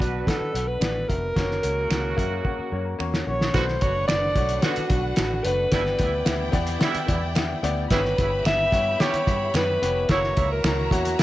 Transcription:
Already playing: F#3 D4 F#4 B4
0.00 B1 B3 D4 F#4 D5, kick, closed hi-hat
0.26 B3 D4 F#4 A4 D5, kick, snare, closed hi-hat
0.41 muted fingered electric bass stroke
0.53 B1 B3 D4 F#4 A4, closed hi-hat
0.67 B4
0.80 A1 B3 D4 F#4 D5, finger snap, snare, closed hi-hat
1.08 F1 B3 D4 F#4 A#4 E5, kick, closed hi-hat
1.36 F#1 C#3 A#3 C#4 F#4 C#5, kick, snare, closed hi-hat
1.51 snare
1.62 C#2 A#3 C#4 F#4 C#5, closed hi-hat
1.89 C#2 A#3 C#4 F#4 C#5, finger snap, snare, closed hi-hat
2.16 F#2 A#3 C#4 F#4 C#5 E5, kick, closed hi-hat
2.44 A#3 C#4 F#4 C#5 F#5, kick
2.59 muted fingered electric bass stroke
2.72 F#2 A#3 C#4 F#4 C#5
2.85 A#5
2.99 E2 A#3 C#4 F#4 C#5 A#5, finger snap
3.14 snare
3.26 A#1 A#3 C#4 F#4 C#5
3.41 snare
3.53 B1 B2 D3 A3 B3 D4 F#4 B4 C5 F#5, kick, snare, closed hi-hat
3.68 snare
3.80 F#1 D3 A3 B3 D4 F#4 B4 C#5, kick, closed hi-hat
4.08 F#1 A3 D4 F#4 B4 D5, finger snap, snare, closed hi-hat
4.36 B1 A3 D4 F#4 C#5, kick, closed hi-hat
4.49 closed hi-hat
4.62 D3 A3 B3 D4 F#4 B4, snare, closed hi-hat
4.76 muted fingered electric bass stroke, closed hi-hat
4.90 B1 A3 D4 F#4 B4, kick, closed hi-hat
5.16 A1 A3 D4 F#4 B4, finger snap, snare, closed hi-hat
5.45 F#1 A3 D4 F#4 B4, closed hi-hat
5.72 G1 G2 B2 G3 B3 E4 G4 D5 G5, kick, snare, closed hi-hat
5.86 snare
5.99 D2 B2 G3 B3 E4 G4 D5, kick, closed hi-hat
6.25 D2 B3 E4 G4 E5, finger snap, snare, closed hi-hat
6.52 E2 B3 E4 G4 D5, kick, closed hi-hat
6.67 closed hi-hat
6.79 B2 G3 B3 E4 G4 D5, snare, closed hi-hat
6.95 muted fingered electric bass stroke, closed hi-hat
7.06 E2 B3 E4 G4 D5, kick, closed hi-hat
7.35 B3 E4 G4 E5, finger snap, snare, closed hi-hat
7.63 D2 B3 E4 G4 D5, closed hi-hat
7.90 G1 G2 C#3 B3 E4 G4 B4 C#5 E5 B5, kick, snare, closed hi-hat
8.05 snare
8.18 G1 C#3 B3 E4 G4 C#5, kick, closed hi-hat
8.45 G1 B3 E4 G4 E5, finger snap, snare, closed hi-hat
8.72 G2 B3 E4 G4 C#5, kick, closed hi-hat
8.99 E3 B3 C#4 E4 G4 C#5, snare, closed hi-hat
9.14 muted fingered electric bass stroke, closed hi-hat
9.27 G2 B3 E4 G4 C#5, kick, closed hi-hat
9.54 F#2 B3 E4 G4 B4 C#5, finger snap, snare, closed hi-hat
9.82 F1 B3 E4 G4 C#5, closed hi-hat
10.09 F#1 C#3 A#3 E4 F#4 C#5 E5 A#5, kick, snare, closed hi-hat
10.24 snare
10.36 C#2 C#3 A#3 E4 F#4 C#5, kick, closed hi-hat
10.52 A#4
10.64 C#2 A#3 E4 F#4 C#5, finger snap, snare, closed hi-hat
10.91 E2 A#3 E4 F#4 C#5, kick, closed hi-hat
11.05 closed hi-hat
11.18 C#3 A#3 E4 F#4, snare, closed hi-hat

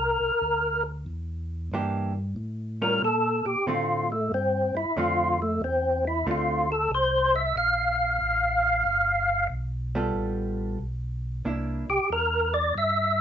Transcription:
Already playing: C2 A#4
0.20 C2
0.41 D2
1.06 E2
1.72 G2 E3 A#3 D4 G4
2.36 A2
2.82 G3 C#4 F4 A#4
3.02 A#2 A4
3.45 A#2 G4
3.66 A2 D3 A3 C4 F4
4.12 A3
4.32 G2 C4
4.75 G2 E4
4.96 F2 D3 A3 C4 F4
5.42 A3
5.61 E2 C4
6.07 E4
6.26 D2 D3 A3 C4 F4
6.31 F4
6.72 A4
6.90 C2
6.95 C5
7.36 E5
7.55 A#1 F5
8.20 A1
8.85 G1
9.50 B1
9.95 G3 B3 F4 A4
10.14 A1
10.79 B1
11.45 C2 A#3 D4 E4
11.89 C2 G4
12.10 E2 A#4
12.54 D5
12.75 G2 E5

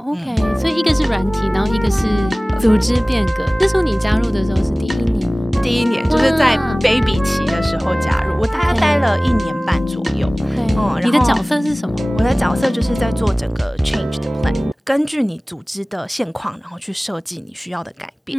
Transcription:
0.37 C2 G3 A#3 D4 F4 D5, kick, closed hi-hat
0.61 C5
0.70 closed hi-hat
0.89 G1, kick, closed hi-hat
1.02 A#4, cross-stick, closed hi-hat
1.24 A4
1.34 closed hi-hat
1.53 G3 A#3 D4 G4
1.66 A#4, closed hi-hat
1.87 G4, kick
1.98 A1 G3 A#3 D4 E4, kick, closed hi-hat
2.18 closed hi-hat
2.30 A4, cross-stick, closed hi-hat
2.50 kick
2.64 B1 A#4, closed hi-hat
2.86 C5
2.95 A#1, kick, closed hi-hat
3.28 kick, closed hi-hat
3.47 A1, kick, closed hi-hat
3.60 cross-stick, closed hi-hat
3.92 closed hi-hat
4.12 A3 C4 D4 F4, kick
4.24 closed hi-hat
4.56 D2 A3 C4 D4 E4, kick, closed hi-hat
4.76 closed hi-hat
4.89 A#1 G#3 C4 D4 F4, cross-stick, closed hi-hat
5.07 A#1, kick
5.21 A#1, closed hi-hat
5.52 A1 G3 A#3 C#4 F4 C#5, kick, closed hi-hat
5.74 A#4
5.86 closed hi-hat
6.05 F1, kick, closed hi-hat
6.17 A4, cross-stick, closed hi-hat
6.39 G4
6.49 closed hi-hat
6.69 G3 A#3 C#4 G4
6.81 A4, closed hi-hat
7.03 kick
7.14 G1 G3 A#3 C#4 F4 C#5, kick, closed hi-hat
7.34 closed hi-hat
7.46 A1 G3 A3 C#4 E4 E5, cross-stick, closed hi-hat
7.65 kick
7.80 D#2 C5, closed hi-hat
8.11 D2, kick, closed hi-hat
8.43 A4, kick, closed hi-hat
8.63 F2, kick
8.76 C5, cross-stick, closed hi-hat
9.07 closed hi-hat
9.27 F3 G3 C4 E4, kick, closed hi-hat
9.40 closed hi-hat
9.72 F3 G3 C4 E4, kick, closed hi-hat
9.92 closed hi-hat
10.04 C#2 F3 G#3 B3 D#4, cross-stick, closed hi-hat
10.23 C#2, kick
10.38 C#2, closed hi-hat
10.57 closed hi-hat
10.68 C2 F3 G3 A#3 D4, kick, closed hi-hat
11.02 closed hi-hat
11.21 A1, kick, closed hi-hat
11.34 cross-stick, closed hi-hat
11.66 A#1, closed hi-hat
11.85 A#1 F3 G3 A#3 D4
11.97 E4 C5, closed hi-hat
12.19 D4 A#4, kick
12.30 C2 F3 G3 A#3 C4 F4 D5, kick, closed hi-hat
12.50 E4 C5, closed hi-hat
12.63 F4 D5, cross-stick, closed hi-hat
12.81 E4 C5, kick
12.96 B1, closed hi-hat
13.27 A#1, kick, closed hi-hat
13.59 kick, closed hi-hat
13.79 D2, kick, closed hi-hat
13.91 G4 E5, cross-stick, closed hi-hat
14.13 F4 D5
14.24 E4 C5, closed hi-hat
14.43 F3 A3 C4 D4 A#4, kick
14.55 A#3 G4, closed hi-hat

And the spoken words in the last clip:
哦，OK，所以一个是软体，然后一个是组织变革。那时候你加入的时候是第一年吗？第一年就是在 baby 期的时候加入，我大概待了一年半左右。OK，嗯，你的角色是什么？我的角色就是在做整个 change 的 plan，根据你组织的现况，然后去设计你需要的改变。